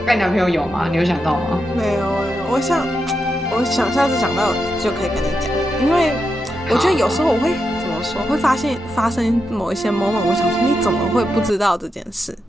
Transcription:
Already playing: double bass section F2, viola section A3, cello section F4, violin section A4 C5 D5
0.48 double bass section E2, viola section G3, cello section G4, violin section G4 C5
0.99 viola section A3, cello section A4
1.50 viola section A#3, cello section G4
1.99 viola section C4, violin section E5
2.49 violin section F5
2.98 violin section G5
3.46 double bass section F2, viola section A3 C4, cello section F4, violin section F4 A4 F5
4.94 double bass section C2, viola section D4, cello section G4, violin section G4 C5 D5
5.98 violin section E5
6.48 double bass section F2, viola section A3 C4, cello section A4, violin section A4 C5 F5
9.70 double bass section F1, cello section F4, violin section A4 F5
11.25 viola section A3, cello section D4, violin section D5

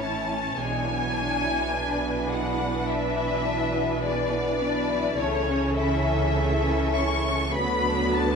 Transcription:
Already playing: double bass section A1, cello section A2, viola section E3 C#4, violin section C#5
0.02 violin section E4 A5
0.31 violin section C#4
0.58 double bass section B1, cello section B2, viola section E3 D4, violin section G#3 G#5
0.87 violin section B3
1.14 violin section D4
1.44 violin section E4
1.70 violin section D4 B4
2.00 violin section B3
2.28 violin section G#3 F#5
2.59 violin section B3
2.88 violin section D4 E5
3.16 violin section E4
3.46 violin section D4
3.74 violin section B3
4.04 violin section G#3 D5
4.34 violin section B3
4.61 violin section D4
4.92 violin section E4
5.19 double bass section C#2, cello section C#3, viola section E3 C#4, violin section A3 A4 C#5
5.49 violin section C#4
5.77 violin section E4 E5
6.07 violin section C#4
6.37 violin section A3
6.67 violin section C#4
6.94 violin section E4 C#6
7.28 violin section C#4
7.55 double bass section D2, cello section D3, viola section F#3 B3, violin section B3 B4 B5
7.87 violin section D4
8.16 violin section B3 A5

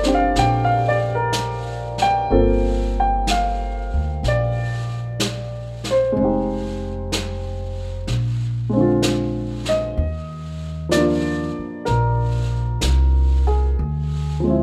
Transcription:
Already playing: upright bass G1, grand piano A#3 C4 F4 A4 A#4 D5
0.03 grand piano C4 D4, snare
0.08 grand piano G4
0.14 grand piano F5
0.35 upright bass A#1, grand piano G5, brush sweep, snare
0.65 grand piano F5
0.88 grand piano D5
1.15 grand piano A#4
1.33 brush sweep, snare, hi-hat pedal
1.98 snare
2.02 grand piano G5
2.30 upright bass G1, grand piano A#3 C4 F4 A4, brush sweep
3.00 grand piano G5
3.27 grand piano F5, brush sweep, snare, hi-hat pedal
3.94 upright bass D2
4.23 upright bass A#1, brush sweep, snare
4.28 grand piano D5
5.20 brush sweep, snare, hi-hat pedal
5.84 snare
5.91 grand piano C5
6.12 grand piano G#3 C4, brush sweep
6.17 upright bass F1, grand piano D#4
6.24 grand piano G4
7.12 brush sweep, snare, hi-hat pedal
8.07 upright bass A#1, brush sweep, snare
8.69 grand piano G#3 C4
8.77 grand piano D3 F4
9.02 brush sweep, snare, hi-hat pedal
9.65 grand piano D#5, snare
9.96 upright bass D#2, brush sweep
10.89 grand piano F3 A#3 D5, brush sweep, snare, hi-hat pedal
10.97 grand piano D4 F4
11.59 muted upright bass stroke
11.85 upright bass A#1, grand piano A#4, brush sweep, snare
12.81 upright bass C2, brush sweep, snare, hi-hat pedal
13.47 grand piano G#4
13.77 upright bass D2, brush sweep
14.40 grand piano F3 G#3
14.47 grand piano C4 E4

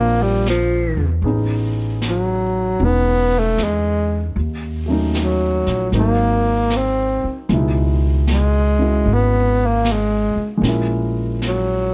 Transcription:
Already playing: upright bass A#1, tenor saxophone A#3, grand piano A#3 C4 D4 F4
0.22 tenor saxophone G3
0.46 tenor saxophone F3, snare, hi-hat pedal
0.97 upright bass E2
1.22 upright bass A1, grand piano B3 D#4 G#4, brush sweep
1.26 grand piano C#4
2.02 snare, hi-hat pedal
2.09 tenor saxophone F#3
2.80 upright bass E1, grand piano C#4 D#4, brush sweep
2.84 tenor saxophone B3
3.39 tenor saxophone A3
3.58 upright bass E2, snare, hi-hat pedal
3.64 tenor saxophone G#3
4.36 upright bass D#2, brush sweep
4.86 grand piano F#3 A3 C#4
4.91 grand piano D#4
5.14 snare, hi-hat pedal
5.22 tenor saxophone F#3
5.66 upright bass A#1, snare
5.92 upright bass G#1, grand piano F#3 A#3 C4 D#4, brush sweep, snare
5.99 tenor saxophone A#3
6.70 snare, hi-hat pedal
6.76 tenor saxophone C4
7.24 muted upright bass stroke
7.49 upright bass C#2, grand piano B2 G#3 D#4, brush sweep, snare
7.54 grand piano E4
8.27 snare, hi-hat pedal
8.32 tenor saxophone G#3
8.79 grand piano C#4 E4 F#4
9.06 upright bass G#1, brush sweep
9.14 tenor saxophone B3
9.66 tenor saxophone A#3
9.85 snare, hi-hat pedal
9.92 tenor saxophone G#3
10.36 muted upright bass stroke
10.57 grand piano G#3 A#3
10.62 upright bass A#1, grand piano C#4, brush sweep, snare
10.68 grand piano E4
11.42 snare, hi-hat pedal
11.47 tenor saxophone F#3

